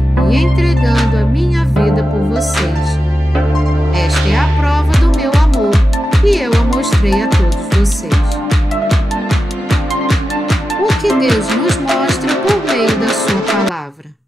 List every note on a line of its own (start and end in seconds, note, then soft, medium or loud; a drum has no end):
0.00 1.74 C2 medium
0.00 1.73 C3 medium
0.00 1.73 A3 medium
0.00 1.73 D4 medium
0.17 1.24 C4 medium
0.17 1.24 C5 medium
0.17 1.24 D5 medium
0.17 1.24 E5 medium
0.17 1.24 A5 medium
0.37 0.44 C6 medium
0.47 0.53 C6 medium
0.77 0.83 A5 medium
0.87 0.93 A5 medium
0.96 1.03 A5 medium
0.96 clap medium
1.07 1.13 A5 medium
1.76 4.92 D2 medium
1.76 4.91 D3 medium
1.76 4.91 C4 medium
1.76 2.83 D4 medium
1.76 4.91 F4 medium
1.76 4.91 G4 medium
1.76 2.83 A4 medium
1.76 2.83 C5 medium
1.76 2.83 E5 medium
1.76 2.83 F5 medium
1.76 2.83 G5 medium
2.36 2.42 E5 medium
2.46 2.52 E5 medium
2.56 clap medium
2.75 2.82 A5 medium
2.86 2.92 A5 medium
3.35 4.42 D4 medium
3.35 4.42 A4 medium
3.35 4.42 C5 medium
3.35 4.42 E5 medium
3.35 4.42 F5 medium
3.35 4.42 G5 medium
3.35 noise sweep medium
3.55 3.62 C6 medium
3.66 3.71 C6 medium
3.95 4.08 A5 medium
4.14 clap medium
4.34 4.90 A5 medium
4.94 8.09 C3 medium
4.94 8.09 A3 medium
4.94 6.01 C4 medium
4.94 8.09 D4 medium
4.94 8.09 E4 medium
4.94 6.01 C5 medium
4.94 6.01 D5 medium
4.94 6.01 E5 medium
4.94 6.01 A5 medium
4.94 kick medium
4.94 clap soft
4.94 closed hi-hat medium
4.94 riser medium
5.14 closed hi-hat medium
5.34 kick medium
5.34 clap soft
5.34 closed hi-hat medium
5.53 5.60 E5 medium
5.53 closed hi-hat medium
5.64 5.70 E5 medium
5.73 kick medium
5.73 clap soft
5.73 closed hi-hat medium
5.93 6.00 A5 medium
5.93 closed hi-hat medium
6.04 6.10 A5 medium
6.13 kick medium
6.13 clap soft
6.13 closed hi-hat medium
6.33 closed hi-hat medium
6.53 7.60 C4 medium
6.53 7.60 C5 medium
6.53 7.60 D5 medium
6.53 7.60 E5 medium
6.53 7.60 A5 medium
6.53 kick medium
6.53 clap medium
6.53 closed hi-hat medium
6.73 6.79 C6 medium
6.73 closed hi-hat medium
6.83 6.89 C6 medium
6.93 kick loud
6.93 clap medium
6.93 closed hi-hat medium
7.12 7.19 A5 medium
7.12 closed hi-hat medium
7.23 7.29 A5 medium
7.32 7.39 A5 medium
7.32 kick medium
7.32 clap medium
7.32 closed hi-hat medium
7.43 7.49 A5 medium
7.52 closed hi-hat medium
7.72 kick medium
7.72 clap medium
7.72 closed hi-hat medium
7.92 closed hi-hat medium
8.12 11.07 D3 medium
8.12 11.07 G3 medium
8.12 11.07 C4 medium
8.12 9.19 D4 medium
8.12 11.07 F4 medium
8.12 9.19 D5 medium
8.12 9.19 F5 medium
8.12 9.19 G5 medium
8.12 9.19 A5 medium
8.12 9.19 C6 medium
8.12 kick medium
8.12 clap medium
8.12 closed hi-hat medium
8.32 closed hi-hat medium
8.51 kick loud
8.51 clap medium
8.51 closed hi-hat medium
8.71 8.78 E5 medium
8.71 closed hi-hat medium
8.82 8.88 E5 medium
8.91 kick medium
8.91 clap medium
8.91 closed hi-hat medium
9.11 9.18 A5 medium
9.11 closed hi-hat medium
9.21 9.28 A5 medium
9.31 kick medium
9.31 clap medium
9.31 closed hi-hat medium
9.51 closed hi-hat medium
9.71 10.78 D4 medium
9.71 10.78 D5 medium
9.71 10.78 F5 medium
9.71 10.78 G5 medium
9.71 10.78 A5 medium
9.71 10.78 C6 medium
9.71 kick medium
9.71 clap medium
9.71 closed hi-hat medium
9.90 9.97 C6 medium
9.90 closed hi-hat medium
10.01 10.07 C6 medium
10.10 kick loud
10.10 clap medium
10.10 closed hi-hat medium
10.30 10.44 A5 medium
10.30 closed hi-hat medium
10.50 kick medium
10.50 clap medium
10.50 closed hi-hat medium
10.70 11.14 A5 medium
10.70 closed hi-hat medium
10.90 kick medium
10.90 clap medium
10.90 closed hi-hat medium
11.10 13.69 C3 medium
11.10 13.69 A3 medium
11.10 11.27 C4 medium
11.10 13.69 D4 medium
11.10 13.69 E4 medium
11.10 11.27 C5 medium
11.10 11.27 D5 medium
11.10 11.27 E5 medium
11.10 11.27 C6 medium
11.10 closed hi-hat medium
11.30 12.08 C4 medium
11.30 12.08 C5 medium
11.30 12.08 D5 medium
11.30 12.08 E5 medium
11.30 12.08 A5 medium
11.30 kick medium
11.30 clap medium
11.30 closed hi-hat medium
11.50 clap medium
11.50 closed hi-hat medium
11.69 kick loud
11.69 clap medium
11.69 closed hi-hat medium
11.89 11.96 E5 medium
11.89 clap medium
11.89 closed hi-hat medium
12.00 12.06 E5 medium
12.09 12.87 C4 medium
12.09 12.87 C5 medium
12.09 12.87 D5 medium
12.09 12.87 E5 medium
12.09 12.87 A5 medium
12.09 kick medium
12.09 clap medium
12.09 closed hi-hat medium
12.29 clap medium
12.29 closed hi-hat medium
12.49 kick medium
12.49 clap medium
12.49 closed hi-hat medium
12.69 12.75 E5 medium
12.69 clap medium
12.69 closed hi-hat medium
12.79 12.85 E5 medium
12.89 13.67 C4 medium
12.89 13.67 C5 medium
12.89 13.67 D5 medium
12.89 13.67 E5 medium
12.89 13.67 A5 medium
12.89 kick medium
12.89 clap medium
12.89 closed hi-hat medium
13.08 clap medium
13.08 closed hi-hat medium
13.28 kick loud
13.28 clap medium
13.28 closed hi-hat medium
13.48 13.55 E5 medium
13.48 clap medium
13.48 closed hi-hat medium
13.59 13.65 E5 medium